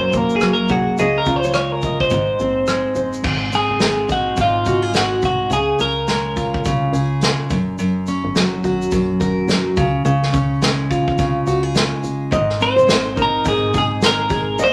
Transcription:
Already playing: steel-string acoustic guitar F#2 F#3 A#3 C#4, nylon-string guitar A#4, clean electric guitar C5
0.13 analog synth bass F1, steel-string acoustic guitar A#3, kick, shaker
0.17 clean electric guitar A#4
0.30 shaker
0.36 clean electric guitar G#4
0.40 analog synth bass F#1, steel-string acoustic guitar F#3, cross-stick, shaker
0.53 clean electric guitar A#4
0.68 analog synth bass C2, clean electric guitar F#4, nylon-string guitar G#4, kick, shaker
0.98 analog synth bass C#2, steel-string acoustic guitar C#3, clean electric guitar G#4, nylon-string guitar D#5, shaker
1.18 clean electric guitar A#4
1.26 analog synth bass C#2, steel-string acoustic guitar F4, kick, shaker
1.36 clean electric guitar C5
1.43 nylon-string guitar C#5, shaker
1.53 steel-string acoustic guitar G#3, clean electric guitar C#5, cross-stick, shaker
1.72 clean electric guitar A#4
1.82 nylon-string guitar D#5, kick, shaker
2.00 clean electric guitar C5, kick
2.10 analog synth bass G#1, steel-string acoustic guitar G#2, kick, shaker
2.39 analog synth bass A#1, steel-string acoustic guitar C4, shaker
2.67 steel-string acoustic guitar G#3, cross-stick, shaker
2.95 analog synth bass F#1, nylon-string guitar C5, shaker
3.13 shaker
3.23 analog synth bass G#1, steel-string acoustic guitar G#2, kick, crash, tambourine
3.52 steel-string acoustic guitar C4, clean electric guitar G#4, tambourine, shaker
3.70 analog synth bass F#1
3.80 analog synth bass G#1, steel-string acoustic guitar G#3, snare, tambourine, shaker
4.08 analog synth bass A#1, steel-string acoustic guitar D#4, clean electric guitar F#4, kick, tambourine, shaker
4.37 analog synth bass G#1, steel-string acoustic guitar G#2, kick, tambourine, shaker
4.41 clean electric guitar F4
4.65 analog synth bass F#1, steel-string acoustic guitar F#4, kick, tambourine, shaker
4.82 steel-string acoustic guitar G#4
4.93 analog synth bass G#1, steel-string acoustic guitar G#3, clean electric guitar F#4, snare, tambourine, shaker
5.22 analog synth bass C2, clean electric guitar F#4, kick, tambourine, shaker
5.50 analog synth bass C#2, steel-string acoustic guitar C#3, clean electric guitar G#4, tambourine, shaker
5.79 analog synth bass C#2, steel-string acoustic guitar C#4, clean electric guitar A#4, tambourine, shaker
6.08 steel-string acoustic guitar G#3, snare, tambourine, shaker
6.36 steel-string acoustic guitar F4, kick, tambourine, shaker
6.54 kick
6.65 analog synth bass C2, steel-string acoustic guitar C#3, kick, tambourine, shaker
6.93 analog synth bass C#2, steel-string acoustic guitar G#4, tambourine, shaker
7.21 steel-string acoustic guitar G#3, snare, tambourine, shaker
7.50 analog synth bass F#1, steel-string acoustic guitar F#2, kick, tambourine, shaker
7.79 steel-string acoustic guitar F#2, tambourine, shaker
8.07 steel-string acoustic guitar C#4, tambourine, shaker
8.24 analog synth bass G#1
8.35 analog synth bass F#1, steel-string acoustic guitar F#3, snare, tambourine, shaker
8.64 analog synth bass G#1, steel-string acoustic guitar F#4, kick, tambourine, shaker
8.82 shaker
8.91 analog synth bass A#1, steel-string acoustic guitar F#2, kick, tambourine, shaker
9.20 analog synth bass G#1, steel-string acoustic guitar A#4, kick, tambourine, shaker
9.48 analog synth bass F#1, steel-string acoustic guitar F#3, snare, tambourine, shaker
9.77 analog synth bass C#2, steel-string acoustic guitar C#3, kick, tambourine, shaker
10.05 analog synth bass C#2, steel-string acoustic guitar C#3, shaker
10.22 snare
10.33 analog synth bass C#2, steel-string acoustic guitar C#4, kick, tambourine, shaker
10.62 steel-string acoustic guitar G#3, snare, tambourine, shaker
10.90 steel-string acoustic guitar F4, kick, tambourine, shaker
11.08 kick
11.18 analog synth bass C2, steel-string acoustic guitar C#3, kick, tambourine, shaker
11.47 analog synth bass C#2, steel-string acoustic guitar F#4, tambourine, shaker
11.63 steel-string acoustic guitar G#4
11.75 steel-string acoustic guitar G#3, snare, tambourine, shaker
12.03 analog synth bass F#1, tambourine, shaker
12.31 analog synth bass G#1, steel-string acoustic guitar G#2, nylon-string guitar D#5, kick, shaker
12.49 snare
12.60 steel-string acoustic guitar C4, clean electric guitar C5, tambourine, shaker
12.76 analog synth bass F#1, nylon-string guitar C5, shaker
12.87 analog synth bass G#1, steel-string acoustic guitar G#3, snare, tambourine, shaker
13.16 analog synth bass A#1, steel-string acoustic guitar D#4, nylon-string guitar A#4, kick, shaker
13.22 clean electric guitar A#4
13.45 analog synth bass G#1, steel-string acoustic guitar G#2, clean electric guitar G#4, kick, tambourine, shaker
13.74 analog synth bass F#1, steel-string acoustic guitar G#4, kick, tambourine, shaker
13.78 clean electric guitar G#4
14.02 analog synth bass G#1, steel-string acoustic guitar G#3, snare, tambourine, shaker
14.06 clean electric guitar A#4
14.30 analog synth bass G#1, nylon-string guitar G#4, kick, tambourine, shaker
14.59 analog synth bass A#1, steel-string acoustic guitar A#2, nylon-string guitar D#5, tambourine, shaker
14.64 clean electric guitar C5

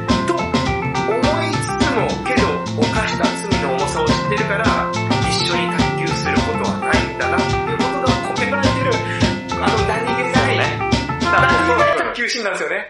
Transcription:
Already playing: steel-string acoustic guitar F3 C4 F4
0.09 fingered electric bass G2, steel-string acoustic guitar C3 F4, clean electric guitar C5, kick, snare, low agogo, shekere
0.13 low conga
0.37 fingered electric bass E2, steel-string acoustic guitar C4, clean electric guitar A4, low conga, shekere
0.54 clean electric guitar C5, snare, high conga, low agogo
0.65 steel-string acoustic guitar F3, clean electric guitar G4, kick, shekere
0.82 fingered electric bass C3, clean electric guitar A4, high conga
0.94 clean electric guitar G4, low conga, low agogo, shekere
1.11 clean electric guitar A4
1.23 steel-string acoustic guitar G2, fingered electric bass A2, clean electric guitar G4, kick, snare, low agogo, shekere
1.52 fingered electric bass A1, steel-string acoustic guitar F4, clean electric guitar A4, snare, high conga, shekere
1.69 fingered electric bass C2, clean electric guitar G4
1.80 fingered electric bass C2, steel-string acoustic guitar D3, clean electric guitar F4, kick, snare, low agogo, shekere
1.97 fingered electric bass C2, clean electric guitar A4, high conga
2.09 steel-string acoustic guitar E3, low conga, shekere
2.26 clean electric guitar G4
2.37 fingered electric bass F2, steel-string acoustic guitar F2 C4, clean electric guitar C5, kick, snare, low conga, low agogo, shekere
2.65 fingered electric bass A2, steel-string acoustic guitar A3, muted clean electric guitar stroke, shekere
2.82 snare, high conga, low agogo
2.95 steel-string acoustic guitar F3, clean electric guitar A4, kick, shekere
3.12 clean electric guitar A#4, high conga
3.23 clean electric guitar A4, snare, low agogo, shekere
3.51 steel-string acoustic guitar C3, fingered electric bass F3, clean electric guitar F4, kick, snare, low agogo, shekere
3.69 clean electric guitar G4
3.79 fingered electric bass C2, steel-string acoustic guitar C4, clean electric guitar A4, high conga, shekere
3.97 clean electric guitar A#4
4.07 fingered electric bass D2, steel-string acoustic guitar F3, clean electric guitar C5, kick, snare, low agogo, shekere
4.25 clean electric guitar C5, high conga
4.37 steel-string acoustic guitar A3, clean electric guitar A4, low conga, shekere
4.64 fingered electric bass C2, steel-string acoustic guitar F2 C4, clean electric guitar C5, kick, snare, low conga, low agogo, shekere
4.93 fingered electric bass A2, steel-string acoustic guitar A3, clean electric guitar A4, shekere
5.10 clean electric guitar G4, snare, high conga, low agogo
5.21 steel-string acoustic guitar F3, clean electric guitar G4, kick, shekere
5.38 fingered electric bass F3, clean electric guitar A4, high conga
5.50 clean electric guitar F4, low conga, low agogo, shekere
5.69 clean electric guitar A4
5.78 fingered electric bass D3, clean electric guitar G4, muted steel-string acoustic guitar stroke, kick, snare, low agogo, shekere
6.07 fingered electric bass D2, steel-string acoustic guitar C4, snare, shekere
6.11 clean electric guitar A4, high conga
6.23 fingered electric bass F2, clean electric guitar G4
6.36 fingered electric bass F2, steel-string acoustic guitar F3, clean electric guitar F4, kick, snare, low agogo, shekere
6.51 fingered electric bass G2, clean electric guitar A4, high conga
6.64 steel-string acoustic guitar A3, low conga, shekere
6.82 clean electric guitar G4
6.93 fingered electric bass C2, steel-string acoustic guitar C3 F4, clean electric guitar A4, kick, snare, low agogo, shekere
6.97 low conga
7.21 fingered electric bass F2, steel-string acoustic guitar C4, clean electric guitar G4, shekere
7.38 snare, high conga, low agogo
7.49 steel-string acoustic guitar F3, kick, shekere
7.53 clean electric guitar G4
7.67 clean electric guitar A4, high conga
7.79 clean electric guitar G4, snare, low conga, low agogo
8.06 steel-string acoustic guitar G2, fingered electric bass C3, clean electric guitar F4, kick, snare, low agogo, shekere
8.24 clean electric guitar G4
8.36 fingered electric bass G2, steel-string acoustic guitar F4, clean electric guitar A4, snare, high conga, shekere
8.54 clean electric guitar A#4
8.63 fingered electric bass A1, steel-string acoustic guitar F3, clean electric guitar C5, kick, snare, low agogo, shekere
8.81 clean electric guitar C5, high conga
8.92 steel-string acoustic guitar C4, clean electric guitar A4, low conga, shekere
9.20 fingered electric bass G2, steel-string acoustic guitar C3 F4, muted clean electric guitar stroke, kick, snare, low conga, low agogo, shekere
9.49 fingered electric bass E2, steel-string acoustic guitar C4, clean electric guitar A4, low conga, shekere
9.67 clean electric guitar G4, snare, high conga, low agogo
9.77 steel-string acoustic guitar F3, clean electric guitar G4, kick, shekere
9.94 fingered electric bass C3, clean electric guitar A4
10.07 clean electric guitar G4, low conga, low agogo
10.24 clean electric guitar A4
10.33 steel-string acoustic guitar G2, fingered electric bass A2, clean electric guitar G4, kick, snare, low agogo, shekere
10.63 fingered electric bass A1, steel-string acoustic guitar F4, clean electric guitar A4, high conga, shekere
10.80 fingered electric bass C2, clean electric guitar G4
10.92 fingered electric bass C2, steel-string acoustic guitar D3, kick, snare, low agogo, shekere
11.07 fingered electric bass E2, clean electric guitar A4, high conga
11.20 steel-string acoustic guitar E3, snare, low conga, shekere
11.25 trumpet F4
11.38 clean electric guitar G4, floor tom
11.49 steel-string acoustic guitar F2, fingered electric bass F2, muted steel-string acoustic guitar stroke, muted clean electric guitar stroke, kick, snare, low agogo, shekere
11.78 clean electric guitar A4, steel-string acoustic guitar A4, trumpet D5, high conga, shekere

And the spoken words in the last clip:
と思いつつも、けど犯した罪の重さを知ってるから、一緒に卓球することはないんだなっていうことが込められてる、あの何気ない、ね。何気ないおそ卓球シーンなんですよね。